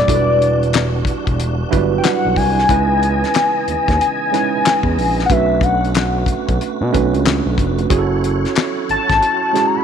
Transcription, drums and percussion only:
0.08 kick, closed hi-hat
0.42 closed hi-hat
0.63 closed hi-hat
0.73 snare, clap, closed hi-hat
1.05 kick, closed hi-hat
1.27 kick, closed hi-hat
1.40 closed hi-hat
1.73 kick, closed hi-hat
2.04 snare, clap, closed hi-hat
2.36 kick, open hi-hat
2.59 snare
2.69 kick, closed hi-hat
3.03 closed hi-hat
3.24 snare, closed hi-hat
3.34 snare, clap, closed hi-hat
3.68 closed hi-hat
3.88 kick, snare, closed hi-hat
4.01 closed hi-hat
4.34 snare, closed hi-hat
4.66 snare, clap, closed hi-hat
4.83 kick
4.99 open hi-hat
5.19 snare
5.30 kick, closed hi-hat
5.61 kick, closed hi-hat
5.85 closed hi-hat
5.95 snare, clap, closed hi-hat
6.26 kick, closed hi-hat
6.49 kick, closed hi-hat
6.61 closed hi-hat
6.94 kick, closed hi-hat
7.14 closed hi-hat
7.26 snare, clap, closed hi-hat
7.58 kick, closed hi-hat
7.79 closed hi-hat
7.90 kick, closed hi-hat
8.24 closed hi-hat
8.45 snare, closed hi-hat
8.55 snare, clap, closed hi-hat
8.89 closed hi-hat
9.10 kick, snare, closed hi-hat
9.22 closed hi-hat
9.56 snare, closed hi-hat

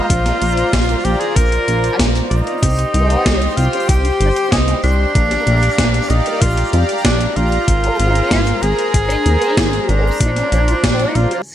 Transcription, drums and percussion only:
0.10 kick, closed hi-hat
0.26 snare, closed hi-hat
0.42 closed hi-hat
0.57 closed hi-hat
0.73 kick, snare, closed hi-hat
0.89 closed hi-hat
1.05 closed hi-hat
1.21 closed hi-hat
1.36 kick, closed hi-hat
1.52 closed hi-hat
1.68 closed hi-hat
1.84 closed hi-hat
1.99 kick, snare, closed hi-hat
2.15 closed hi-hat
2.31 closed hi-hat
2.47 closed hi-hat
2.63 kick, closed hi-hat
2.79 closed hi-hat
2.94 closed hi-hat
3.10 closed hi-hat
3.26 kick, snare, closed hi-hat
3.42 closed hi-hat
3.57 closed hi-hat
3.73 closed hi-hat
3.89 kick, closed hi-hat
4.05 closed hi-hat
4.21 closed hi-hat
4.36 closed hi-hat
4.52 kick, snare, closed hi-hat
4.68 closed hi-hat
4.84 closed hi-hat
5.15 kick, closed hi-hat
5.31 snare, closed hi-hat
5.47 closed hi-hat
5.63 closed hi-hat
5.78 kick, snare, closed hi-hat
5.94 closed hi-hat
6.10 closed hi-hat
6.26 closed hi-hat
6.42 kick, closed hi-hat
6.57 closed hi-hat
6.73 closed hi-hat
6.89 closed hi-hat
7.05 kick, snare, closed hi-hat
7.21 closed hi-hat
7.36 closed hi-hat
7.52 closed hi-hat
7.68 kick, closed hi-hat
7.84 closed hi-hat
8.00 closed hi-hat
8.15 closed hi-hat
8.31 kick, snare, closed hi-hat
8.47 closed hi-hat
8.63 closed hi-hat
8.79 closed hi-hat
8.94 kick, closed hi-hat
9.10 closed hi-hat
9.26 closed hi-hat
9.42 closed hi-hat
9.57 kick, snare, closed hi-hat
9.73 closed hi-hat
9.89 closed hi-hat
10.20 kick, closed hi-hat
10.36 snare, closed hi-hat
10.52 closed hi-hat
10.68 closed hi-hat
10.84 kick, snare, closed hi-hat
10.99 closed hi-hat
11.15 closed hi-hat
11.31 closed hi-hat

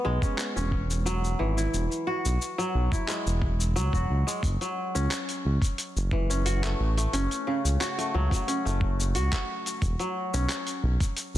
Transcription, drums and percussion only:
0.22 kick, cabasa
0.38 clap, cabasa
0.57 cabasa
0.72 kick
0.90 cabasa
1.07 cabasa
1.24 cabasa
1.58 cabasa
1.74 cabasa
1.92 cabasa
2.25 cabasa
2.42 cabasa
2.59 cabasa
2.92 kick, cabasa
3.08 clap, cabasa
3.27 cabasa
3.42 kick
3.60 cabasa
3.77 cabasa
3.93 kick, cabasa
4.28 cabasa
4.43 kick, closed hi-hat, cabasa
4.61 closed hi-hat, cabasa
4.96 cabasa
5.11 clap, closed hi-hat, cabasa
5.29 closed hi-hat, cabasa
5.62 kick, closed hi-hat, cabasa
5.78 closed hi-hat, cabasa
5.97 cabasa
6.11 kick
6.31 cabasa
6.46 closed hi-hat, cabasa
6.64 clap, closed hi-hat, cabasa
6.98 closed hi-hat, cabasa
7.13 closed hi-hat, cabasa
7.31 closed hi-hat, cabasa
7.65 cabasa
7.81 clap, closed hi-hat, cabasa
7.99 closed hi-hat, cabasa
8.31 kick, closed hi-hat, cabasa
8.48 closed hi-hat, cabasa
8.67 cabasa
8.81 kick
9.00 cabasa
9.15 closed hi-hat, cabasa
9.32 kick, clap, closed hi-hat, cabasa
9.66 closed hi-hat, cabasa
9.82 kick, closed hi-hat, cabasa
9.99 closed hi-hat, cabasa
10.34 cabasa
10.49 clap, closed hi-hat, cabasa
10.67 closed hi-hat, cabasa
11.00 kick, closed hi-hat, cabasa
11.17 closed hi-hat, cabasa

